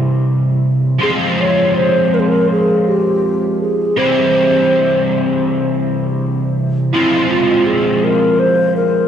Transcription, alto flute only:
0, 0, Header, 1, 2, 480
1, 0, Start_track
1, 0, Key_signature, -4, "minor"
1, 0, Tempo, 739827
1, 658, Time_signature, 4, 2, 24, 8
1, 5890, End_track
2, 0, Start_track
2, 0, Title_t, "Alto flute"
2, 0, Program_c, 0, 73
2, 666, Note_on_c, 0, 68, 87
2, 720, Note_off_c, 0, 68, 0
2, 910, Note_on_c, 0, 73, 76
2, 1128, Note_off_c, 0, 73, 0
2, 1147, Note_on_c, 0, 72, 93
2, 1389, Note_on_c, 0, 70, 81
2, 1399, Note_off_c, 0, 72, 0
2, 1426, Note_on_c, 0, 68, 62
2, 1436, Note_off_c, 0, 70, 0
2, 1480, Note_on_c, 0, 70, 92
2, 1490, Note_off_c, 0, 68, 0
2, 1624, Note_off_c, 0, 70, 0
2, 1633, Note_on_c, 0, 68, 88
2, 1867, Note_on_c, 0, 67, 82
2, 1876, Note_off_c, 0, 68, 0
2, 2339, Note_off_c, 0, 67, 0
2, 2343, Note_on_c, 0, 68, 68
2, 2583, Note_on_c, 0, 72, 88
2, 2593, Note_off_c, 0, 68, 0
2, 3540, Note_off_c, 0, 72, 0
2, 4493, Note_on_c, 0, 64, 86
2, 4718, Note_off_c, 0, 64, 0
2, 4737, Note_on_c, 0, 65, 68
2, 4971, Note_on_c, 0, 68, 74
2, 4981, Note_off_c, 0, 65, 0
2, 5217, Note_on_c, 0, 70, 88
2, 5227, Note_off_c, 0, 68, 0
2, 5445, Note_on_c, 0, 72, 101
2, 5455, Note_off_c, 0, 70, 0
2, 5682, Note_off_c, 0, 72, 0
2, 5686, Note_on_c, 0, 70, 89
2, 5890, Note_off_c, 0, 70, 0
2, 5890, End_track
0, 0, End_of_file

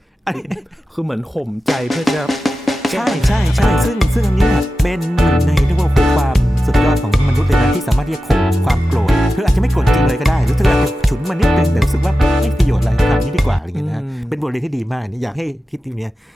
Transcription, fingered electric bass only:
0, 0, Header, 1, 2, 480
1, 0, Start_track
1, 0, Key_signature, 2, "minor"
1, 0, Tempo, 780234
1, 76, Time_signature, 4, 2, 24, 8
1, 8357, End_track
2, 0, Start_track
2, 0, Title_t, "Fingered electric bass"
2, 0, Program_c, 0, 33
2, 1996, Note_on_c, 0, 35, 94
2, 2210, Note_off_c, 0, 35, 0
2, 2236, Note_on_c, 0, 33, 89
2, 2356, Note_off_c, 0, 33, 0
2, 2474, Note_on_c, 0, 35, 91
2, 2810, Note_off_c, 0, 35, 0
2, 3195, Note_on_c, 0, 40, 102
2, 3409, Note_off_c, 0, 40, 0
2, 3434, Note_on_c, 0, 37, 92
2, 3864, Note_off_c, 0, 37, 0
2, 3913, Note_on_c, 0, 35, 101
2, 4128, Note_off_c, 0, 35, 0
2, 4154, Note_on_c, 0, 33, 93
2, 4274, Note_off_c, 0, 33, 0
2, 4393, Note_on_c, 0, 30, 92
2, 4729, Note_off_c, 0, 30, 0
2, 5115, Note_on_c, 0, 42, 95
2, 5329, Note_off_c, 0, 42, 0
2, 5354, Note_on_c, 0, 40, 90
2, 5569, Note_off_c, 0, 40, 0
2, 5595, Note_on_c, 0, 33, 92
2, 5715, Note_off_c, 0, 33, 0
2, 5835, Note_on_c, 0, 35, 104
2, 6049, Note_off_c, 0, 35, 0
2, 6078, Note_on_c, 0, 33, 94
2, 6197, Note_off_c, 0, 33, 0
2, 6317, Note_on_c, 0, 35, 92
2, 6652, Note_off_c, 0, 35, 0
2, 7034, Note_on_c, 0, 40, 100
2, 7249, Note_off_c, 0, 40, 0
2, 7276, Note_on_c, 0, 37, 94
2, 7706, Note_off_c, 0, 37, 0
2, 7757, Note_on_c, 0, 35, 99
2, 7971, Note_off_c, 0, 35, 0
2, 7997, Note_on_c, 0, 33, 88
2, 8117, Note_off_c, 0, 33, 0
2, 8238, Note_on_c, 0, 30, 89
2, 8357, Note_off_c, 0, 30, 0
2, 8357, End_track
0, 0, End_of_file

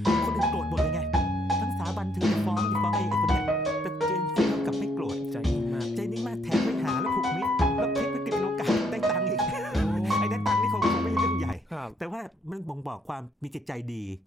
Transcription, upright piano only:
0, 0, Header, 1, 2, 480
1, 0, Start_track
1, 0, Tempo, 717703
1, 2200, Time_signature, 12, 3, 24, 8
1, 7709, End_track
2, 0, Start_track
2, 0, Title_t, "Upright piano"
2, 0, Program_c, 0, 0
2, 36, Note_on_c, 0, 83, 82
2, 260, Note_on_c, 0, 79, 56
2, 271, Note_off_c, 0, 83, 0
2, 286, Note_on_c, 0, 80, 80
2, 287, Note_off_c, 0, 79, 0
2, 516, Note_off_c, 0, 80, 0
2, 521, Note_on_c, 0, 75, 72
2, 753, Note_off_c, 0, 75, 0
2, 762, Note_on_c, 0, 80, 77
2, 991, Note_off_c, 0, 80, 0
2, 1002, Note_on_c, 0, 80, 76
2, 1467, Note_off_c, 0, 80, 0
2, 1716, Note_on_c, 0, 87, 67
2, 1830, Note_off_c, 0, 87, 0
2, 1839, Note_on_c, 0, 83, 73
2, 1951, Note_off_c, 0, 83, 0
2, 1960, Note_on_c, 0, 80, 65
2, 2072, Note_off_c, 0, 80, 0
2, 2082, Note_on_c, 0, 83, 82
2, 2193, Note_off_c, 0, 83, 0
2, 2203, Note_on_c, 0, 78, 79
2, 2314, Note_off_c, 0, 78, 0
2, 2326, Note_on_c, 0, 75, 77
2, 2435, Note_off_c, 0, 75, 0
2, 2448, Note_on_c, 0, 73, 71
2, 2677, Note_off_c, 0, 73, 0
2, 2679, Note_on_c, 0, 70, 84
2, 2912, Note_off_c, 0, 70, 0
2, 4596, Note_on_c, 0, 87, 68
2, 4709, Note_off_c, 0, 87, 0
2, 4723, Note_on_c, 0, 83, 74
2, 4833, Note_off_c, 0, 83, 0
2, 4842, Note_on_c, 0, 78, 73
2, 4952, Note_off_c, 0, 78, 0
2, 4964, Note_on_c, 0, 83, 78
2, 5074, Note_off_c, 0, 83, 0
2, 5092, Note_on_c, 0, 80, 84
2, 5198, Note_off_c, 0, 80, 0
2, 5204, Note_on_c, 0, 75, 67
2, 5313, Note_off_c, 0, 75, 0
2, 5322, Note_on_c, 0, 73, 72
2, 5554, Note_off_c, 0, 73, 0
2, 5563, Note_on_c, 0, 68, 86
2, 5794, Note_off_c, 0, 68, 0
2, 6038, Note_on_c, 0, 75, 92
2, 6271, Note_off_c, 0, 75, 0
2, 6279, Note_on_c, 0, 80, 73
2, 6744, Note_off_c, 0, 80, 0
2, 6758, Note_on_c, 0, 85, 77
2, 6991, Note_off_c, 0, 85, 0
2, 6994, Note_on_c, 0, 83, 92
2, 7229, Note_off_c, 0, 83, 0
2, 7236, Note_on_c, 0, 85, 85
2, 7458, Note_off_c, 0, 85, 0
2, 7468, Note_on_c, 0, 85, 81
2, 7709, Note_off_c, 0, 85, 0
2, 7709, End_track
0, 0, End_of_file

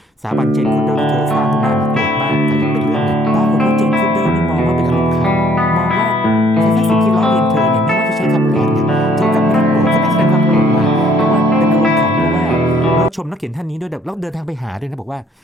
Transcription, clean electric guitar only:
0, 0, Header, 1, 2, 480
1, 0, Start_track
1, 0, Tempo, 659341
1, 222, Time_signature, 6, 3, 24, 8
1, 9525, End_track
2, 0, Start_track
2, 0, Title_t, "Clean electric guitar"
2, 0, Program_c, 0, 27
2, 228, Note_on_c, 0, 38, 35
2, 474, Note_on_c, 0, 45, 33
2, 710, Note_on_c, 0, 50, 31
2, 952, Note_on_c, 0, 57, 31
2, 1188, Note_on_c, 0, 60, 31
2, 1427, Note_off_c, 0, 38, 0
2, 1429, Note_on_c, 0, 64, 34
2, 1670, Note_off_c, 0, 45, 0
2, 1672, Note_on_c, 0, 38, 36
2, 1909, Note_off_c, 0, 50, 0
2, 1909, Note_on_c, 0, 45, 31
2, 2144, Note_on_c, 0, 50, 33
2, 2149, Note_off_c, 0, 57, 0
2, 2379, Note_on_c, 0, 57, 35
2, 2387, Note_off_c, 0, 60, 0
2, 2620, Note_on_c, 0, 60, 38
2, 2858, Note_off_c, 0, 64, 0
2, 2860, Note_on_c, 0, 64, 37
2, 2870, Note_off_c, 0, 38, 0
2, 3097, Note_on_c, 0, 40, 40
2, 3103, Note_off_c, 0, 57, 0
2, 3103, Note_off_c, 0, 60, 0
2, 3106, Note_off_c, 0, 50, 0
2, 3108, Note_off_c, 0, 45, 0
2, 3338, Note_on_c, 0, 47, 32
2, 3583, Note_on_c, 0, 52, 33
2, 3819, Note_on_c, 0, 55, 37
2, 4058, Note_on_c, 0, 59, 39
2, 4297, Note_off_c, 0, 64, 0
2, 4300, Note_on_c, 0, 64, 35
2, 4302, Note_off_c, 0, 40, 0
2, 4543, Note_off_c, 0, 47, 0
2, 4543, Note_off_c, 0, 55, 0
2, 4543, Note_off_c, 0, 59, 0
2, 4545, Note_on_c, 0, 45, 34
2, 4782, Note_off_c, 0, 52, 0
2, 4782, Note_on_c, 0, 52, 35
2, 5021, Note_on_c, 0, 57, 32
2, 5263, Note_on_c, 0, 60, 38
2, 5511, Note_off_c, 0, 64, 0
2, 5511, Note_on_c, 0, 64, 37
2, 5746, Note_off_c, 0, 45, 0
2, 5746, Note_on_c, 0, 69, 35
2, 5990, Note_on_c, 0, 38, 36
2, 6012, Note_off_c, 0, 52, 0
2, 6012, Note_off_c, 0, 60, 0
2, 6012, Note_off_c, 0, 64, 0
2, 6229, Note_on_c, 0, 45, 34
2, 6467, Note_off_c, 0, 57, 0
2, 6470, Note_on_c, 0, 50, 34
2, 6713, Note_on_c, 0, 57, 36
2, 6947, Note_on_c, 0, 60, 32
2, 7181, Note_off_c, 0, 69, 0
2, 7184, Note_on_c, 0, 64, 38
2, 7187, Note_off_c, 0, 38, 0
2, 7422, Note_on_c, 0, 38, 35
2, 7427, Note_off_c, 0, 45, 0
2, 7667, Note_off_c, 0, 50, 0
2, 7667, Note_on_c, 0, 45, 35
2, 7901, Note_on_c, 0, 50, 35
2, 7908, Note_off_c, 0, 57, 0
2, 8145, Note_off_c, 0, 60, 0
2, 8148, Note_on_c, 0, 57, 37
2, 8387, Note_on_c, 0, 60, 37
2, 8622, Note_off_c, 0, 38, 0
2, 8622, Note_off_c, 0, 64, 0
2, 8625, Note_on_c, 0, 64, 43
2, 8861, Note_off_c, 0, 50, 0
2, 8864, Note_off_c, 0, 45, 0
2, 8864, Note_on_c, 0, 40, 42
2, 8865, Note_off_c, 0, 57, 0
2, 8865, Note_off_c, 0, 60, 0
2, 9102, Note_on_c, 0, 47, 34
2, 9347, Note_on_c, 0, 52, 35
2, 9525, Note_off_c, 0, 40, 0
2, 9525, Note_off_c, 0, 47, 0
2, 9525, Note_off_c, 0, 52, 0
2, 9525, Note_off_c, 0, 64, 0
2, 9525, End_track
0, 0, End_of_file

